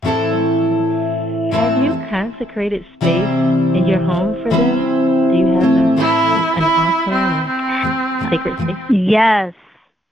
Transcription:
X:1
M:4/4
L:1/16
Q:"Swing 16ths" 1/4=81
K:Am
V:1 name="Viola"
z16 | z16 | E3 E3 C2 C6 z2 |]
V:2 name="Steel-string acoustic guitar" clef=bass
[A,,E,A,CEA]8 [A,,E,A,CEA]2 [A,,E,A,]2 z4 | [C,E,G,CEc]6 [C,E,G,]2 [C,E,G,CEc]6 [A,,E,A,CEc]2 | [A,,E,A,CEA]2 [A,,E,A,] [A,,E,A,]2 z4 z [A,,E,A,]2 [A,,E,A,]2 [A,,E,A,]2 |]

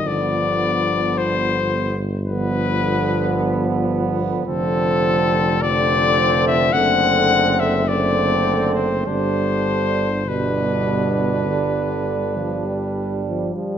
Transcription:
X:1
M:4/4
L:1/16
Q:1/4=52
K:Gphr
V:1 name="Cornet"
d4 c3 z =B6 z2 | [K:Gmix] A4 d3 e ^f3 e d3 c | c4 B8- B2 z2 |]
V:2 name="Flugelhorn"
=B,6- B, z B,8 | [K:Gmix] C4 C4 C4 C4 | D4 D8- D2 z2 |]
V:3 name="Euphonium" clef=bass
F,6- F, z F,8 | [K:Gmix] F,4 F,4 A,4 A,4 | G,4 G,8- G,2 F, G, |]
V:4 name="Trombone" clef=bass
D,6- D, z D,8 | [K:Gmix] D,4 D,4 D,4 D,4 | D,4 B,,4 D,3 F, G,3 F, |]
V:5 name="Tuba" clef=bass
G,,,16 | [K:Gmix] F,,,8 ^F,,,8 | G,,,12- G,,,2 z2 |]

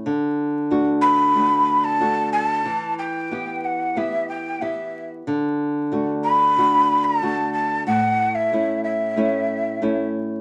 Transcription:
X:1
M:4/4
L:1/16
Q:1/4=92
K:D
V:1 name="Quena"
z6 b4- b a3 a2- | a2 g4 f2 e2 g2 e3 z | z6 b4- b a3 a2 | f3 e3 e8 z2 |]
V:2 name="Nylon-string guitar"
D,4 [A,DF]4 [A,DF]4 [A,DF]4 | E,4 [B,EG]4 [B,EG]4 [B,EG]4 | D,4 [A,DF]4 [A,DF]4 [A,DF]4 | A,,4 [A,CE]4 [A,CE]4 [A,CE]4 |]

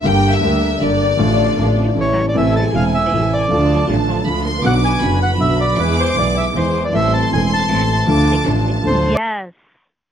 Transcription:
X:1
M:3/4
L:1/16
Q:1/4=157
K:Dm
V:1 name="Violin section"
g3 e4- e d4- | d8 z4 | [K:Am] ^g12 | a8 b2 c'2 |
d'4 b8 | d'8- d'2 z2 | c'12 | d'4 a8 |]
V:2 name="Bandoneon"
z12 | z8 ^c3 d | [K:Am] e2 a2 f2 e4 d2- | d4 z8 |
^f2 ^g4 f2 e2 d2 | B2 c2 d2 e2 c3 d | e2 a2 ^g2 a4 a2- | a4 z4 c3 z |]
V:3 name="String section"
[DGB]4 [DGB]4 [DGB]4 | [DFA]4 [DFA]4 [^CEA]4 | [K:Am] [CEA]4 [CEA]4 [CEA]4 | [DFA]4 [DFA]4 [DFA]4 |
[D^FB]4 [DFB]4 [DFB]4 | [B,E^G]4 [B,EG]4 [B,EG]4 | [CEA]4 [CEA]4 [CEA]4 | [DFA]4 [DFA]4 [DFA]4 |]
V:4 name="Grand piano" clef=bass
[G,,,G,,D,G,B,G]4 [D,,D,G,B,G]4 [G,,,G,,D,G,B,G]4 | [A,,,A,,D,F,A,F]4 [A,,,A,,D,F,A,F]4 [A,,,A,,^C,E,A,E]4 | [K:Am] [A,,,A,,C,E,A,E]4 [E,,,E,,C,E,A,E]4 [A,,,A,,C,E,A,E]4 | [D,,D,F,A,F]4 [A,,,A,,D,F,A,F]4 [D,,D,F,A,F]4 |
[B,,,B,,D,^F,B,^F]4 [^F,,,^F,,D,F,B,F]4 [B,,,B,,D,F,B,F]4 | [E,,E,^G,B,^G]4 [B,,,B,,E,G,B,G]4 [E,,E,G,B,G]4 | [A,,,A,,E,A,CA]4 [E,,,E,,E,A,CA]4 [A,,,A,,E,A,CA]4 | [D,,D,F,A,DA]4 [A,,,A,,F,A,DA]4 [D,,D,F,A,DA]4 |]
V:5 name="Double bass" clef=bass
G,,,4 D,,4 G,,,4 | A,,,4 A,,,4 A,,,4 | [K:Am] A,,,4 E,,,4 A,,,4 | D,,4 A,,,4 D,,4 |
B,,,4 ^F,,,4 B,,,4 | E,,4 B,,,4 E,,4 | A,,,4 E,,,4 A,,,4 | D,,4 A,,,4 D,,4 |]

